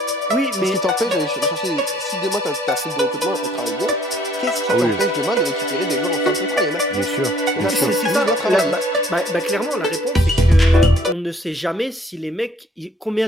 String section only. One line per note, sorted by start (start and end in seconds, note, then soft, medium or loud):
0.00 0.27 E4 medium
0.00 3.61 B4 medium
0.00 3.81 D5 medium
0.00 0.16 F#5 medium
0.71 4.31 A5 medium
2.99 10.16 D4 medium
3.14 6.57 G4 medium
3.14 7.81 E5 medium
3.57 7.32 F#5 medium
7.02 10.16 B4 medium
7.16 10.16 C#5 medium
7.27 10.16 A5 medium